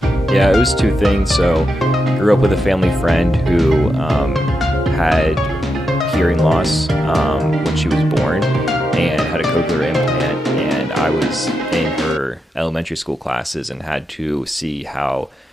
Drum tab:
HH |----------------|----------------|----------------|x-xxx-x-x-x-x-x-|
SD |o---o---o---o---|o---o---o---o---|o---o---o---o---|o---o---o---o---|
BD |o--o--o-o-o-----|---o--o-o-o-----|o--o--o-o-o-----|---o--o-o-------|

HH |x-x-x-x-x-x-x-xx|x-x-x-x-x-x-x-ox|
SD |o-o-o-o-o-o-o-o-|o-o-o-o-o-o-o-o-|
BD |o--o--o-o-o-----|---o--o-o-o-----|